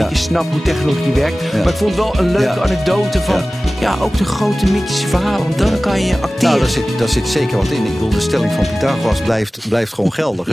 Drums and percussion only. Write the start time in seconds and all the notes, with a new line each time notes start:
0.03 closed hi-hat
0.15 kick, closed hi-hat
0.29 closed hi-hat
0.40 closed hi-hat
0.53 closed hi-hat
0.65 kick, snare
0.79 closed hi-hat
0.91 closed hi-hat
1.03 closed hi-hat
1.15 kick, closed hi-hat
1.28 closed hi-hat
1.40 closed hi-hat
1.53 closed hi-hat
1.65 kick, snare
1.78 closed hi-hat
1.91 open hi-hat
2.03 closed hi-hat
2.15 kick, closed hi-hat
2.28 closed hi-hat
2.40 closed hi-hat
2.52 closed hi-hat
2.65 kick, snare
2.79 closed hi-hat
2.90 closed hi-hat
3.03 closed hi-hat
3.15 kick, closed hi-hat
3.28 closed hi-hat
3.39 closed hi-hat
3.53 closed hi-hat
3.64 kick, snare
3.77 closed hi-hat
3.90 open hi-hat
4.02 closed hi-hat
4.14 kick, closed hi-hat
4.28 closed hi-hat
4.39 closed hi-hat
4.52 closed hi-hat
4.64 kick, snare
4.77 closed hi-hat
4.89 closed hi-hat
5.02 snare, closed hi-hat
5.14 kick, closed hi-hat
5.27 closed hi-hat
5.38 closed hi-hat
5.51 closed hi-hat
5.63 kick, snare
5.75 closed hi-hat
5.88 open hi-hat
6.00 closed hi-hat
6.13 kick, closed hi-hat
6.25 closed hi-hat
6.37 closed hi-hat
6.51 closed hi-hat
6.62 kick, snare
6.76 closed hi-hat
6.88 closed hi-hat
7.00 snare, closed hi-hat
7.12 kick, closed hi-hat
7.25 closed hi-hat
7.37 closed hi-hat
7.50 closed hi-hat
7.62 kick, snare
7.75 closed hi-hat
7.88 open hi-hat
7.99 closed hi-hat
8.11 kick, closed hi-hat
8.25 closed hi-hat
8.36 closed hi-hat
8.49 closed hi-hat
8.62 kick, snare
8.76 closed hi-hat
8.87 closed hi-hat
9.00 snare, closed hi-hat
9.12 kick, closed hi-hat
9.25 closed hi-hat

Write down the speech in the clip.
Dat je snapt hoe technologie werkt. Ja. Maar ik vond het wel een leuke Ja. anekdote van... Ja. Ja. ook de grote mythische verhalen. Want dan Ja. kan je acteren. Nou, daar zit, daar zit zeker wat in. Ik wil de stelling van Pythagoras blijft, blijft gewoon geldig.